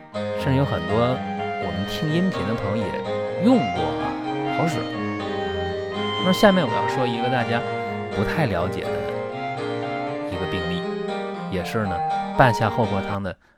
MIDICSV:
0, 0, Header, 1, 5, 480
1, 0, Start_track
1, 0, Key_signature, -4, "major"
1, 0, Tempo, 483481
1, 134, Time_signature, 6, 3, 24, 8
1, 5901, Key_signature, -3, "major"
1, 8770, Tempo, 504202
1, 11650, Tempo, 490196
1, 12912, End_track
2, 0, Start_track
2, 0, Title_t, "Violin"
2, 0, Program_c, 0, 40
2, 133, Note_on_c, 0, 72, 65
2, 377, Note_on_c, 0, 70, 57
2, 392, Note_off_c, 0, 72, 0
2, 617, Note_on_c, 0, 75, 61
2, 632, Note_off_c, 0, 70, 0
2, 882, Note_on_c, 0, 77, 55
2, 897, Note_off_c, 0, 75, 0
2, 1117, Note_on_c, 0, 79, 64
2, 1132, Note_off_c, 0, 77, 0
2, 1378, Note_on_c, 0, 77, 62
2, 1393, Note_off_c, 0, 79, 0
2, 1613, Note_on_c, 0, 75, 71
2, 1628, Note_off_c, 0, 77, 0
2, 2316, Note_on_c, 0, 73, 58
2, 2331, Note_off_c, 0, 75, 0
2, 2557, Note_on_c, 0, 72, 68
2, 2572, Note_off_c, 0, 73, 0
2, 2794, Note_on_c, 0, 70, 61
2, 2809, Note_off_c, 0, 72, 0
2, 3012, Note_off_c, 0, 70, 0
2, 3018, Note_on_c, 0, 72, 71
2, 3253, Note_off_c, 0, 72, 0
2, 3258, Note_on_c, 0, 72, 69
2, 3492, Note_on_c, 0, 77, 78
2, 3507, Note_off_c, 0, 72, 0
2, 3730, Note_on_c, 0, 79, 65
2, 3745, Note_off_c, 0, 77, 0
2, 3962, Note_off_c, 0, 79, 0
2, 3968, Note_on_c, 0, 80, 73
2, 4048, Note_off_c, 0, 80, 0
2, 4209, Note_on_c, 0, 79, 70
2, 4433, Note_off_c, 0, 79, 0
2, 4439, Note_on_c, 0, 77, 79
2, 4676, Note_off_c, 0, 77, 0
2, 4682, Note_on_c, 0, 75, 69
2, 4909, Note_off_c, 0, 75, 0
2, 4915, Note_on_c, 0, 73, 76
2, 5159, Note_on_c, 0, 75, 74
2, 5174, Note_off_c, 0, 73, 0
2, 5894, Note_off_c, 0, 75, 0
2, 5900, Note_on_c, 0, 84, 89
2, 6606, Note_off_c, 0, 84, 0
2, 6621, Note_on_c, 0, 82, 74
2, 6848, Note_on_c, 0, 80, 76
2, 6863, Note_off_c, 0, 82, 0
2, 7091, Note_off_c, 0, 80, 0
2, 7097, Note_on_c, 0, 79, 71
2, 7343, Note_on_c, 0, 77, 74
2, 7358, Note_off_c, 0, 79, 0
2, 8055, Note_off_c, 0, 77, 0
2, 8763, Note_on_c, 0, 74, 75
2, 9004, Note_on_c, 0, 72, 59
2, 9018, Note_off_c, 0, 74, 0
2, 9222, Note_off_c, 0, 72, 0
2, 9228, Note_on_c, 0, 77, 65
2, 9466, Note_off_c, 0, 77, 0
2, 9471, Note_on_c, 0, 79, 63
2, 9710, Note_on_c, 0, 77, 63
2, 9724, Note_off_c, 0, 79, 0
2, 9952, Note_on_c, 0, 74, 55
2, 9966, Note_off_c, 0, 77, 0
2, 10186, Note_on_c, 0, 75, 62
2, 10200, Note_off_c, 0, 74, 0
2, 10917, Note_off_c, 0, 75, 0
2, 12359, Note_on_c, 0, 67, 51
2, 12912, Note_off_c, 0, 67, 0
2, 12912, End_track
3, 0, Start_track
3, 0, Title_t, "Flute"
3, 0, Program_c, 1, 73
3, 881, Note_on_c, 1, 68, 54
3, 1593, Note_on_c, 1, 72, 62
3, 1607, Note_off_c, 1, 68, 0
3, 2310, Note_on_c, 1, 70, 52
3, 2325, Note_off_c, 1, 72, 0
3, 3015, Note_off_c, 1, 70, 0
3, 3020, Note_on_c, 1, 68, 66
3, 3720, Note_off_c, 1, 68, 0
3, 3730, Note_on_c, 1, 63, 66
3, 5153, Note_on_c, 1, 67, 71
3, 5168, Note_off_c, 1, 63, 0
3, 5895, Note_on_c, 1, 65, 56
3, 5910, Note_off_c, 1, 67, 0
3, 6121, Note_off_c, 1, 65, 0
3, 6127, Note_on_c, 1, 63, 55
3, 6187, Note_off_c, 1, 63, 0
3, 6365, Note_on_c, 1, 65, 60
3, 6610, Note_on_c, 1, 67, 64
3, 6625, Note_off_c, 1, 65, 0
3, 7082, Note_off_c, 1, 67, 0
3, 7327, Note_on_c, 1, 65, 59
3, 8007, Note_off_c, 1, 65, 0
3, 8044, Note_on_c, 1, 67, 54
3, 8266, Note_off_c, 1, 67, 0
3, 8272, Note_on_c, 1, 63, 48
3, 8331, Note_off_c, 1, 63, 0
3, 8516, Note_on_c, 1, 67, 54
3, 8756, Note_on_c, 1, 65, 62
3, 8771, Note_off_c, 1, 67, 0
3, 9462, Note_off_c, 1, 65, 0
3, 9468, Note_on_c, 1, 62, 51
3, 10175, Note_off_c, 1, 62, 0
3, 10181, Note_on_c, 1, 67, 50
3, 11149, Note_off_c, 1, 67, 0
3, 11389, Note_on_c, 1, 77, 57
3, 11635, Note_on_c, 1, 79, 61
3, 11649, Note_off_c, 1, 77, 0
3, 12004, Note_off_c, 1, 79, 0
3, 12010, Note_on_c, 1, 80, 66
3, 12116, Note_off_c, 1, 80, 0
3, 12122, Note_on_c, 1, 82, 74
3, 12364, Note_off_c, 1, 82, 0
3, 12369, Note_on_c, 1, 79, 71
3, 12841, Note_on_c, 1, 72, 63
3, 12856, Note_off_c, 1, 79, 0
3, 12912, Note_off_c, 1, 72, 0
3, 12912, End_track
4, 0, Start_track
4, 0, Title_t, "Harpsichord"
4, 0, Program_c, 2, 6
4, 141, Note_on_c, 2, 44, 41
4, 143, Note_on_c, 2, 56, 32
4, 146, Note_on_c, 2, 63, 30
4, 156, Note_on_c, 2, 68, 31
4, 360, Note_off_c, 2, 44, 0
4, 388, Note_on_c, 2, 41, 40
4, 606, Note_off_c, 2, 41, 0
4, 631, Note_on_c, 2, 43, 39
4, 835, Note_off_c, 2, 56, 0
4, 836, Note_off_c, 2, 63, 0
4, 842, Note_off_c, 2, 68, 0
4, 849, Note_off_c, 2, 43, 0
4, 874, Note_on_c, 2, 56, 34
4, 875, Note_on_c, 2, 41, 44
4, 888, Note_on_c, 2, 68, 34
4, 889, Note_on_c, 2, 61, 34
4, 1091, Note_off_c, 2, 41, 0
4, 1091, Note_off_c, 2, 56, 0
4, 1117, Note_on_c, 2, 43, 39
4, 1332, Note_off_c, 2, 43, 0
4, 1365, Note_on_c, 2, 44, 42
4, 1564, Note_off_c, 2, 61, 0
4, 1564, Note_off_c, 2, 68, 0
4, 1577, Note_off_c, 2, 44, 0
4, 1601, Note_on_c, 2, 43, 38
4, 1814, Note_off_c, 2, 43, 0
4, 1829, Note_on_c, 2, 44, 43
4, 2047, Note_off_c, 2, 44, 0
4, 2068, Note_on_c, 2, 46, 41
4, 2286, Note_off_c, 2, 46, 0
4, 2310, Note_on_c, 2, 48, 45
4, 2312, Note_on_c, 2, 58, 35
4, 2316, Note_on_c, 2, 61, 36
4, 2318, Note_on_c, 2, 63, 40
4, 2525, Note_off_c, 2, 48, 0
4, 2538, Note_on_c, 2, 46, 46
4, 2756, Note_off_c, 2, 46, 0
4, 2779, Note_on_c, 2, 43, 46
4, 2824, Note_off_c, 2, 58, 0
4, 2826, Note_off_c, 2, 61, 0
4, 2828, Note_off_c, 2, 63, 0
4, 2995, Note_off_c, 2, 43, 0
4, 3025, Note_on_c, 2, 44, 44
4, 3025, Note_on_c, 2, 60, 36
4, 3029, Note_on_c, 2, 56, 48
4, 3035, Note_on_c, 2, 63, 34
4, 3238, Note_off_c, 2, 44, 0
4, 3238, Note_off_c, 2, 60, 0
4, 3243, Note_off_c, 2, 63, 0
4, 3252, Note_on_c, 2, 46, 46
4, 3256, Note_off_c, 2, 56, 0
4, 3470, Note_off_c, 2, 46, 0
4, 3483, Note_on_c, 2, 48, 46
4, 3704, Note_off_c, 2, 48, 0
4, 3729, Note_on_c, 2, 46, 50
4, 3729, Note_on_c, 2, 58, 36
4, 3736, Note_on_c, 2, 61, 39
4, 3744, Note_on_c, 2, 63, 40
4, 3947, Note_off_c, 2, 46, 0
4, 3978, Note_on_c, 2, 48, 46
4, 4191, Note_off_c, 2, 48, 0
4, 4213, Note_on_c, 2, 49, 49
4, 4409, Note_off_c, 2, 58, 0
4, 4412, Note_off_c, 2, 61, 0
4, 4416, Note_off_c, 2, 63, 0
4, 4427, Note_off_c, 2, 49, 0
4, 4452, Note_on_c, 2, 48, 45
4, 4666, Note_off_c, 2, 48, 0
4, 4682, Note_on_c, 2, 46, 52
4, 4899, Note_off_c, 2, 46, 0
4, 4917, Note_on_c, 2, 44, 46
4, 5135, Note_off_c, 2, 44, 0
4, 5160, Note_on_c, 2, 43, 51
4, 5160, Note_on_c, 2, 56, 44
4, 5161, Note_on_c, 2, 60, 41
4, 5164, Note_on_c, 2, 63, 46
4, 5380, Note_off_c, 2, 43, 0
4, 5410, Note_on_c, 2, 41, 52
4, 5632, Note_off_c, 2, 41, 0
4, 5649, Note_on_c, 2, 43, 52
4, 5693, Note_off_c, 2, 56, 0
4, 5693, Note_off_c, 2, 60, 0
4, 5695, Note_off_c, 2, 63, 0
4, 5874, Note_off_c, 2, 43, 0
4, 5901, Note_on_c, 2, 56, 39
4, 5902, Note_on_c, 2, 44, 49
4, 5905, Note_on_c, 2, 60, 38
4, 5918, Note_on_c, 2, 65, 40
4, 6119, Note_off_c, 2, 44, 0
4, 6141, Note_on_c, 2, 46, 50
4, 6357, Note_off_c, 2, 46, 0
4, 6386, Note_on_c, 2, 48, 50
4, 6581, Note_off_c, 2, 56, 0
4, 6583, Note_off_c, 2, 60, 0
4, 6590, Note_off_c, 2, 65, 0
4, 6599, Note_off_c, 2, 48, 0
4, 6629, Note_on_c, 2, 46, 50
4, 6638, Note_on_c, 2, 62, 40
4, 6639, Note_on_c, 2, 70, 39
4, 6840, Note_off_c, 2, 46, 0
4, 6865, Note_on_c, 2, 48, 48
4, 7078, Note_off_c, 2, 48, 0
4, 7100, Note_on_c, 2, 46, 47
4, 7306, Note_off_c, 2, 62, 0
4, 7307, Note_off_c, 2, 70, 0
4, 7313, Note_off_c, 2, 46, 0
4, 7330, Note_on_c, 2, 58, 37
4, 7333, Note_on_c, 2, 44, 46
4, 7341, Note_on_c, 2, 62, 36
4, 7347, Note_on_c, 2, 70, 36
4, 7548, Note_off_c, 2, 44, 0
4, 7578, Note_on_c, 2, 46, 46
4, 7791, Note_off_c, 2, 46, 0
4, 7816, Note_on_c, 2, 44, 42
4, 8009, Note_off_c, 2, 58, 0
4, 8014, Note_off_c, 2, 62, 0
4, 8017, Note_off_c, 2, 70, 0
4, 8029, Note_off_c, 2, 44, 0
4, 8057, Note_on_c, 2, 58, 37
4, 8059, Note_on_c, 2, 43, 44
4, 8063, Note_on_c, 2, 63, 37
4, 8070, Note_on_c, 2, 70, 39
4, 8271, Note_off_c, 2, 43, 0
4, 8291, Note_on_c, 2, 44, 41
4, 8507, Note_off_c, 2, 44, 0
4, 8532, Note_on_c, 2, 46, 48
4, 8736, Note_off_c, 2, 58, 0
4, 8738, Note_off_c, 2, 63, 0
4, 8742, Note_off_c, 2, 70, 0
4, 8749, Note_off_c, 2, 46, 0
4, 8768, Note_on_c, 2, 44, 40
4, 8772, Note_on_c, 2, 60, 35
4, 8779, Note_on_c, 2, 65, 34
4, 8784, Note_on_c, 2, 68, 35
4, 8980, Note_off_c, 2, 44, 0
4, 8994, Note_on_c, 2, 46, 43
4, 9211, Note_off_c, 2, 46, 0
4, 9235, Note_on_c, 2, 48, 42
4, 9439, Note_off_c, 2, 60, 0
4, 9442, Note_off_c, 2, 65, 0
4, 9445, Note_off_c, 2, 68, 0
4, 9451, Note_off_c, 2, 48, 0
4, 9471, Note_on_c, 2, 58, 33
4, 9473, Note_on_c, 2, 46, 43
4, 9476, Note_on_c, 2, 62, 33
4, 9482, Note_on_c, 2, 68, 32
4, 9688, Note_off_c, 2, 46, 0
4, 9704, Note_on_c, 2, 48, 37
4, 9923, Note_off_c, 2, 48, 0
4, 9948, Note_on_c, 2, 50, 41
4, 10155, Note_off_c, 2, 58, 0
4, 10158, Note_off_c, 2, 62, 0
4, 10160, Note_off_c, 2, 68, 0
4, 10169, Note_off_c, 2, 50, 0
4, 10191, Note_on_c, 2, 51, 36
4, 10413, Note_off_c, 2, 51, 0
4, 10429, Note_on_c, 2, 53, 40
4, 10651, Note_off_c, 2, 53, 0
4, 10669, Note_on_c, 2, 56, 37
4, 10891, Note_off_c, 2, 56, 0
4, 10910, Note_on_c, 2, 58, 31
4, 10911, Note_on_c, 2, 55, 38
4, 10913, Note_on_c, 2, 63, 31
4, 10918, Note_on_c, 2, 67, 35
4, 11089, Note_off_c, 2, 58, 0
4, 11134, Note_off_c, 2, 55, 0
4, 11160, Note_on_c, 2, 53, 38
4, 11383, Note_off_c, 2, 53, 0
4, 11400, Note_on_c, 2, 50, 37
4, 11441, Note_off_c, 2, 63, 0
4, 11444, Note_off_c, 2, 67, 0
4, 11622, Note_off_c, 2, 50, 0
4, 11643, Note_on_c, 2, 51, 42
4, 11865, Note_off_c, 2, 51, 0
4, 11885, Note_on_c, 2, 58, 35
4, 11887, Note_on_c, 2, 55, 44
4, 11892, Note_on_c, 2, 63, 35
4, 11892, Note_on_c, 2, 70, 36
4, 12062, Note_off_c, 2, 58, 0
4, 12107, Note_off_c, 2, 55, 0
4, 12128, Note_on_c, 2, 56, 39
4, 12347, Note_off_c, 2, 56, 0
4, 12371, Note_on_c, 2, 58, 46
4, 12411, Note_off_c, 2, 63, 0
4, 12411, Note_off_c, 2, 70, 0
4, 12588, Note_off_c, 2, 58, 0
4, 12605, Note_on_c, 2, 55, 43
4, 12605, Note_on_c, 2, 58, 35
4, 12611, Note_on_c, 2, 63, 36
4, 12613, Note_on_c, 2, 70, 36
4, 12823, Note_off_c, 2, 55, 0
4, 12842, Note_on_c, 2, 51, 44
4, 12912, Note_off_c, 2, 51, 0
4, 12912, Note_off_c, 2, 58, 0
4, 12912, Note_off_c, 2, 63, 0
4, 12912, Note_off_c, 2, 70, 0
4, 12912, End_track
5, 0, Start_track
5, 0, Title_t, "Cello"
5, 0, Program_c, 3, 42
5, 132, Note_on_c, 3, 44, 48
5, 362, Note_off_c, 3, 44, 0
5, 378, Note_on_c, 3, 41, 48
5, 616, Note_off_c, 3, 41, 0
5, 622, Note_on_c, 3, 43, 45
5, 701, Note_off_c, 3, 43, 0
5, 865, Note_on_c, 3, 41, 47
5, 944, Note_off_c, 3, 41, 0
5, 1107, Note_on_c, 3, 43, 47
5, 1347, Note_off_c, 3, 43, 0
5, 1351, Note_on_c, 3, 44, 46
5, 1431, Note_off_c, 3, 44, 0
5, 1586, Note_on_c, 3, 43, 51
5, 1825, Note_off_c, 3, 43, 0
5, 1839, Note_on_c, 3, 44, 48
5, 1918, Note_off_c, 3, 44, 0
5, 2078, Note_on_c, 3, 46, 45
5, 2158, Note_off_c, 3, 46, 0
5, 2316, Note_on_c, 3, 48, 56
5, 2544, Note_off_c, 3, 48, 0
5, 2550, Note_on_c, 3, 46, 53
5, 2782, Note_off_c, 3, 46, 0
5, 2791, Note_on_c, 3, 43, 52
5, 2871, Note_off_c, 3, 43, 0
5, 3020, Note_on_c, 3, 44, 51
5, 3254, Note_off_c, 3, 44, 0
5, 3263, Note_on_c, 3, 46, 50
5, 3504, Note_on_c, 3, 48, 50
5, 3519, Note_off_c, 3, 46, 0
5, 3724, Note_off_c, 3, 48, 0
5, 3730, Note_on_c, 3, 46, 55
5, 3963, Note_off_c, 3, 46, 0
5, 3969, Note_on_c, 3, 48, 51
5, 4206, Note_off_c, 3, 48, 0
5, 4217, Note_on_c, 3, 49, 55
5, 4446, Note_on_c, 3, 48, 60
5, 4461, Note_off_c, 3, 49, 0
5, 4675, Note_off_c, 3, 48, 0
5, 4681, Note_on_c, 3, 46, 57
5, 4760, Note_off_c, 3, 46, 0
5, 4915, Note_on_c, 3, 44, 54
5, 5145, Note_off_c, 3, 44, 0
5, 5151, Note_on_c, 3, 43, 60
5, 5388, Note_off_c, 3, 43, 0
5, 5394, Note_on_c, 3, 41, 59
5, 5636, Note_on_c, 3, 43, 54
5, 5651, Note_off_c, 3, 41, 0
5, 5890, Note_off_c, 3, 43, 0
5, 5896, Note_on_c, 3, 44, 62
5, 6135, Note_on_c, 3, 46, 57
5, 6150, Note_off_c, 3, 44, 0
5, 6372, Note_off_c, 3, 46, 0
5, 6378, Note_on_c, 3, 48, 55
5, 6613, Note_on_c, 3, 46, 61
5, 6628, Note_off_c, 3, 48, 0
5, 6856, Note_off_c, 3, 46, 0
5, 6860, Note_on_c, 3, 48, 52
5, 6940, Note_off_c, 3, 48, 0
5, 7099, Note_on_c, 3, 46, 53
5, 7328, Note_off_c, 3, 46, 0
5, 7334, Note_on_c, 3, 44, 52
5, 7565, Note_off_c, 3, 44, 0
5, 7571, Note_on_c, 3, 46, 53
5, 7806, Note_off_c, 3, 46, 0
5, 7811, Note_on_c, 3, 44, 51
5, 8042, Note_off_c, 3, 44, 0
5, 8048, Note_on_c, 3, 43, 53
5, 8273, Note_off_c, 3, 43, 0
5, 8279, Note_on_c, 3, 44, 53
5, 8514, Note_off_c, 3, 44, 0
5, 8520, Note_on_c, 3, 46, 51
5, 8757, Note_off_c, 3, 46, 0
5, 8763, Note_on_c, 3, 44, 54
5, 8996, Note_off_c, 3, 44, 0
5, 9009, Note_on_c, 3, 46, 46
5, 9238, Note_off_c, 3, 46, 0
5, 9244, Note_on_c, 3, 48, 43
5, 9474, Note_off_c, 3, 48, 0
5, 9479, Note_on_c, 3, 46, 49
5, 9711, Note_on_c, 3, 48, 48
5, 9726, Note_off_c, 3, 46, 0
5, 9952, Note_on_c, 3, 50, 44
5, 9967, Note_off_c, 3, 48, 0
5, 10181, Note_off_c, 3, 50, 0
5, 10187, Note_on_c, 3, 51, 45
5, 10428, Note_off_c, 3, 51, 0
5, 10433, Note_on_c, 3, 53, 41
5, 10683, Note_on_c, 3, 56, 41
5, 10698, Note_off_c, 3, 53, 0
5, 10901, Note_off_c, 3, 56, 0
5, 10907, Note_on_c, 3, 55, 45
5, 11152, Note_off_c, 3, 55, 0
5, 11158, Note_on_c, 3, 53, 42
5, 11234, Note_off_c, 3, 53, 0
5, 11406, Note_on_c, 3, 50, 39
5, 11640, Note_off_c, 3, 50, 0
5, 11646, Note_on_c, 3, 51, 51
5, 11874, Note_off_c, 3, 51, 0
5, 11887, Note_on_c, 3, 55, 49
5, 12127, Note_off_c, 3, 55, 0
5, 12134, Note_on_c, 3, 56, 44
5, 12370, Note_off_c, 3, 56, 0
5, 12376, Note_on_c, 3, 58, 50
5, 12597, Note_off_c, 3, 58, 0
5, 12603, Note_on_c, 3, 55, 46
5, 12682, Note_off_c, 3, 55, 0
5, 12845, Note_on_c, 3, 51, 49
5, 12912, Note_off_c, 3, 51, 0
5, 12912, End_track
0, 0, End_of_file